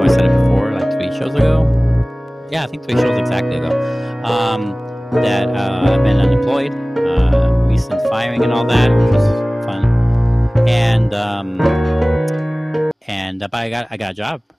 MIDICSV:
0, 0, Header, 1, 4, 480
1, 0, Start_track
1, 0, Key_signature, 5, "major"
1, 0, Tempo, 722892
1, 46, Time_signature, 4, 2, 24, 8
1, 8574, End_track
2, 0, Start_track
2, 0, Title_t, "Felt piano"
2, 0, Program_c, 0, 0
2, 60, Note_on_c, 0, 73, 83
2, 506, Note_off_c, 0, 73, 0
2, 539, Note_on_c, 0, 75, 78
2, 902, Note_off_c, 0, 75, 0
2, 933, Note_on_c, 0, 73, 78
2, 1619, Note_off_c, 0, 73, 0
2, 1981, Note_on_c, 0, 71, 81
2, 2427, Note_off_c, 0, 71, 0
2, 2459, Note_on_c, 0, 73, 74
2, 2845, Note_off_c, 0, 73, 0
2, 2850, Note_on_c, 0, 71, 68
2, 3061, Note_off_c, 0, 71, 0
2, 3900, Note_on_c, 0, 73, 89
2, 4110, Note_off_c, 0, 73, 0
2, 4141, Note_on_c, 0, 71, 86
2, 4350, Note_off_c, 0, 71, 0
2, 4622, Note_on_c, 0, 70, 76
2, 4752, Note_off_c, 0, 70, 0
2, 4864, Note_on_c, 0, 73, 74
2, 5225, Note_off_c, 0, 73, 0
2, 5253, Note_on_c, 0, 75, 75
2, 5325, Note_off_c, 0, 75, 0
2, 5343, Note_on_c, 0, 73, 74
2, 5551, Note_off_c, 0, 73, 0
2, 5820, Note_on_c, 0, 70, 89
2, 6030, Note_off_c, 0, 70, 0
2, 6062, Note_on_c, 0, 74, 78
2, 6424, Note_off_c, 0, 74, 0
2, 7018, Note_on_c, 0, 72, 77
2, 7381, Note_off_c, 0, 72, 0
2, 7739, Note_on_c, 0, 73, 90
2, 7949, Note_off_c, 0, 73, 0
2, 7978, Note_on_c, 0, 71, 85
2, 8189, Note_off_c, 0, 71, 0
2, 8460, Note_on_c, 0, 70, 68
2, 8574, Note_off_c, 0, 70, 0
2, 8574, End_track
3, 0, Start_track
3, 0, Title_t, "Upright piano"
3, 0, Program_c, 1, 0
3, 0, Control_c, 1, 64, 127
3, 18, Note_on_c, 1, 49, 66
3, 33, Note_on_c, 1, 59, 61
3, 50, Note_on_c, 1, 62, 52
3, 56, Control_c, 1, 64, 0
3, 66, Note_on_c, 1, 70, 62
3, 82, Note_on_c, 1, 73, 80
3, 93, Note_on_c, 1, 63, 59
3, 103, Note_off_c, 1, 62, 0
3, 167, Control_c, 1, 64, 127
3, 1926, Note_off_c, 1, 49, 0
3, 1933, Note_off_c, 1, 59, 0
3, 1939, Note_on_c, 1, 47, 61
3, 1949, Note_off_c, 1, 70, 0
3, 1956, Note_on_c, 1, 59, 63
3, 1957, Note_off_c, 1, 73, 0
3, 1961, Note_off_c, 1, 63, 0
3, 1971, Note_on_c, 1, 63, 58
3, 1989, Note_on_c, 1, 71, 59
3, 2004, Note_on_c, 1, 75, 72
3, 3366, Note_off_c, 1, 47, 0
3, 3374, Note_off_c, 1, 59, 0
3, 3382, Note_off_c, 1, 63, 0
3, 3391, Note_off_c, 1, 71, 0
3, 3397, Note_on_c, 1, 47, 54
3, 3399, Note_off_c, 1, 75, 0
3, 3404, Note_on_c, 1, 59, 49
3, 3412, Note_on_c, 1, 63, 52
3, 3420, Note_on_c, 1, 70, 51
3, 3429, Note_on_c, 1, 75, 61
3, 3859, Note_on_c, 1, 49, 64
3, 3867, Note_off_c, 1, 59, 0
3, 3877, Note_on_c, 1, 59, 66
3, 3881, Note_off_c, 1, 47, 0
3, 3881, Note_off_c, 1, 63, 0
3, 3891, Note_on_c, 1, 63, 58
3, 3893, Note_off_c, 1, 70, 0
3, 3895, Control_c, 1, 64, 0
3, 3898, Note_off_c, 1, 75, 0
3, 3909, Note_on_c, 1, 71, 67
3, 3924, Note_on_c, 1, 73, 69
3, 4025, Control_c, 1, 64, 127
3, 5526, Note_off_c, 1, 49, 0
3, 5535, Note_off_c, 1, 59, 0
3, 5542, Note_off_c, 1, 63, 0
3, 5551, Note_off_c, 1, 71, 0
3, 5555, Note_on_c, 1, 47, 51
3, 5559, Note_off_c, 1, 73, 0
3, 5563, Note_on_c, 1, 59, 49
3, 5572, Note_on_c, 1, 63, 44
3, 5580, Note_on_c, 1, 70, 51
3, 5587, Note_on_c, 1, 75, 53
3, 5778, Note_on_c, 1, 46, 70
3, 5794, Note_on_c, 1, 58, 62
3, 5801, Note_off_c, 1, 47, 0
3, 5804, Note_off_c, 1, 59, 0
3, 5809, Note_off_c, 1, 63, 0
3, 5809, Note_on_c, 1, 62, 63
3, 5813, Note_off_c, 1, 70, 0
3, 5814, Control_c, 1, 64, 0
3, 5817, Note_off_c, 1, 75, 0
3, 5827, Note_on_c, 1, 68, 64
3, 5842, Note_on_c, 1, 72, 74
3, 5951, Control_c, 1, 64, 127
3, 7685, Note_off_c, 1, 46, 0
3, 7694, Note_off_c, 1, 58, 0
3, 7698, Note_on_c, 1, 51, 69
3, 7701, Note_off_c, 1, 62, 0
3, 7710, Note_off_c, 1, 68, 0
3, 7713, Note_on_c, 1, 63, 60
3, 7718, Note_off_c, 1, 72, 0
3, 7728, Note_on_c, 1, 65, 50
3, 7735, Control_c, 1, 64, 0
3, 7762, Note_on_c, 1, 73, 78
3, 7773, Note_on_c, 1, 66, 61
3, 7782, Note_off_c, 1, 65, 0
3, 7851, Control_c, 1, 64, 127
3, 8574, Note_off_c, 1, 51, 0
3, 8574, Note_off_c, 1, 63, 0
3, 8574, Note_off_c, 1, 66, 0
3, 8574, Note_off_c, 1, 73, 0
3, 8574, End_track
4, 0, Start_track
4, 0, Title_t, "Analog synth bass"
4, 0, Program_c, 2, 38
4, 45, Note_on_c, 2, 35, 105
4, 388, Note_off_c, 2, 35, 0
4, 920, Note_on_c, 2, 34, 84
4, 1339, Note_off_c, 2, 34, 0
4, 3887, Note_on_c, 2, 35, 103
4, 4230, Note_off_c, 2, 35, 0
4, 4762, Note_on_c, 2, 34, 98
4, 5180, Note_off_c, 2, 34, 0
4, 5808, Note_on_c, 2, 34, 108
4, 6016, Note_off_c, 2, 34, 0
4, 6048, Note_on_c, 2, 32, 94
4, 6180, Note_off_c, 2, 32, 0
4, 6527, Note_on_c, 2, 34, 89
4, 6945, Note_off_c, 2, 34, 0
4, 7006, Note_on_c, 2, 34, 85
4, 7349, Note_off_c, 2, 34, 0
4, 7726, Note_on_c, 2, 39, 108
4, 8069, Note_off_c, 2, 39, 0
4, 8574, End_track
0, 0, End_of_file